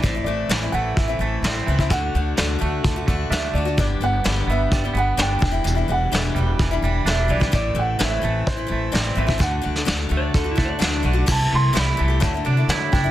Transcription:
<<
  \new Staff \with { instrumentName = "Grand piano" } { \time 4/4 \key d \mixolydian \tempo 4 = 128 d''8 d''4 fis''8 e''4. r8 | fis''2. e''8 d''8 | d''8 fis''4 e''4 fis''8 g''8 g''8~ | g''8 fis''2~ fis''8 e''8 d''8 |
d''8 fis''8 e''4 c''4 d''8 e''8 | fis''2. r4 | a''8 c'''8 b''4 a''4 r8 g''8 | }
  \new Staff \with { instrumentName = "Electric slide guitar" } { \time 4/4 \key d \mixolydian r1 | r1 | r1 | r1 |
r1 | r4 \tuplet 3/2 { r4 d''8 a'8 e'8 d''8 } d''8. r16 | r1 | }
  \new Staff \with { instrumentName = "Steel-string acoustic guitar" } { \time 4/4 \key d \mixolydian <a, e a c' e'>16 <a c' e'>16 <e a c' e'>8 <a, e a c' e'>16 <a c' e'>16 <e a c' e'>8. <a c' e'>16 <e a c' e'>8 <a, e a c' e'>8 <e a c' e'>16 <a c' e'>16 | <d a d' fis'>8 <d a d' fis'>8 <d a d' fis'>8 <d a d' fis'>8. <a d' fis'>16 <d a d' fis'>8 <d a d' fis'>8 <d a d' fis'>16 <a d' fis'>16 | <g, d g b d' g'>8 <g b d' g'>8 <g, d g b d' g'>8 <g b d' g'>8. <g b d' g'>16 <g b d' g'>8 <g, d g b d' g'>8 <e g d' e'>16 <e g d' e'>16 | <e, b, e g d' e'>16 <e g d' e'>16 <e g d' e'>8 <e, b, e g d' e'>8 <e g d' e'>8. <e g d' e'>16 <e g d' e'>8 <e, b, e g d' e'>8 <e g d' e'>16 <e g d' e'>16 |
<a, e a c' e'>8 <e a c' e'>8 <a, e a c' e'>8 <e a c' e'>8. <a c' e'>16 <e a c' e'>8 <a, e a c' e'>8 <e a c' e'>16 <a c' e'>16 | <d a d' fis'>8 <d a d' fis'>8 <d a d' fis'>8 <d a d' fis'>8. <a d' fis'>16 <d a d' fis'>8 <d a d' fis'>8 <d a d' fis'>16 <a d' fis'>16 | <c e a e' g'>4 <c e a e' g'>8 <e a e' g'>16 <a e' g'>16 <d fis a d' e'>16 <a d' e'>16 <fis a d' e'>16 <a d' e'>16 <d fis a d' e'>8 <fis a d' e'>16 <a d' e'>16 | }
  \new Staff \with { instrumentName = "Clean electric guitar" } { \clef bass \time 4/4 \key d \mixolydian a,4 e8 a8 e8 a8 c'8 e8 | d4 d8 a8 d8 a8 d'8 d8 | g,4 g8 b8 g8 b8 d'8 e,8 | e,4 e8 g8 e8 g8 d'8 e8 |
a,4 e8 a8 e8 a8 c'8 e8 | d4 d8 a8 d8 a8 d'8 d8 | c8 a8 e'8 a8 d8 d'8 e'8 d'8 | }
  \new Staff \with { instrumentName = "Upright bass" } { \clef bass \time 4/4 \key d \mixolydian a,,8 a,,8 a,,8 a,,8 a,,8 a,,8 a,,8 cis,8 | d,8 d,8 d,8 d,8 d,8 d,8 d,8 d,8 | g,,8 g,,8 g,,8 g,,8 g,,8 g,,8 g,,8 e,,8 | e,,8 e,,8 e,,8 e,,8 e,,8 e,,8 e,,8 b,,8 |
a,,8 a,,8 a,,8 a,,8 a,,8 a,,8 a,,8 a,,8 | d,8 d,8 d,8 d,8 d,8 d,8 d,8 b,,8 | c,8 c,8 c,8 c,8 d,8 c8 d8 fis,,8 | }
  \new DrumStaff \with { instrumentName = "Drums" } \drummode { \time 4/4 <hh bd>4 <hh sn>4 <hh bd>4 <hh sn>8. bd16 | <hh bd>4 <hh sn>4 <hh bd>8 bd8 <hh sn>4 | <hh bd>4 <hh sn>4 <hh bd>4 <hh sn>8 bd8 | hh4 <hh sn>4 <hh bd>4 <hh sn>8. bd16 |
<hh bd>4 <hh sn>4 <hh bd>4 <hh sn>8. bd16 | <hh bd>8. sn16 <hh sn>4 <hh bd>8 bd8 <hh sn>4 | <cymc bd>4 <hh sn>4 <hh bd>4 <hh sn>8 bd8 | }
>>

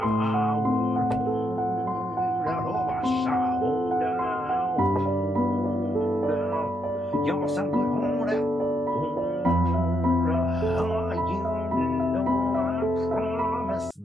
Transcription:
<<
  \new Staff \with { instrumentName = "Grand piano" } { \time 4/4 \key a \dorian \tempo 4 = 52 r16 fis''16 c'''16 fis''16 a'16 fis''16 c'''16 fis''16 c'''16 fis''16 c'''16 fis''16 a'16 fis''16 c'''16 fis''16 | r16 d''16 b''16 d''16 a'16 d''16 b''16 d''16 b''16 d''16 b''16 d''16 a'16 d''16 b''16 d''16 | r16 e''16 b''16 e''16 a'16 e''16 b''16 e''16 b''16 e''16 b''16 e''16 a'16 e''16 b''16 e''16 | }
  \new Staff \with { instrumentName = "Grand piano" } { \time 4/4 \key a \dorian <a, c'''>8 c'8 r4 e8 c'8 r4 | <g, b''>8 b8 r4 d8 b8 r4 | <f, b''>8 c'8 r4 c8 c'8 r4 | }
>>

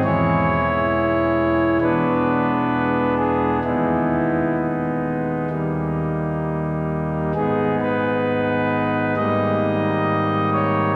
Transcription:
<<
  \new Staff \with { instrumentName = "Pipe organ" } { \time 4/4 \key gis \minor \tempo 4 = 66 cis''2 b'4. gis'8 | e'4 dis'2~ dis'8 r8 | gis'8 b'4. dis''4. cis''8 | }
  \new Staff \with { instrumentName = "Pipe organ" } { \clef bass \time 4/4 \key gis \minor <e,, e, e gis e'>2 <e,, e, gis b d'>2 | <dis,, dis, gis b dis'>2 <dis,, dis, g ais dis'>2 | <gis,, gis, gis b dis'>2 <gis,, gis, g ais dis'>2 | }
>>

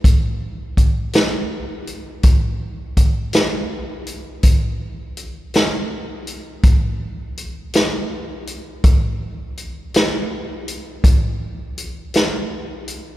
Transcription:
\new DrumStaff \with { instrumentName = "Drums" } \drummode { \time 12/8 \tempo 4. = 55 <hh bd>4 <hh bd>8 <hh sn>4 hh8 <hh bd>4 <hh bd>8 <hh sn>4 hh8 | <hh bd>4 hh8 <hh sn>4 hh8 <hh bd>4 hh8 <hh sn>4 hh8 | <hh bd>4 hh8 <hh sn>4 hh8 <hh bd>4 hh8 <hh sn>4 hh8 | }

